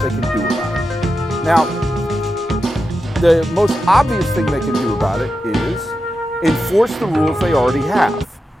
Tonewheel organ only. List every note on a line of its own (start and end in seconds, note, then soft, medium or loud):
0.22 0.85 D#5 loud
0.90 1.02 C5 medium
1.02 1.30 A4 medium
1.29 1.56 G#4 medium
1.57 2.59 G#4 medium
3.94 4.01 C5 loud
4.08 4.49 C5 loud
4.47 5.03 G#4 loud
5.00 5.06 A4 medium
5.13 6.70 A#4 loud
7.16 7.81 G#4 loud
7.82 8.23 G#4 loud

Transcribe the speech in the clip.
they can do about it. Now, the most obvious thing they can do about it is enforce the rules they already have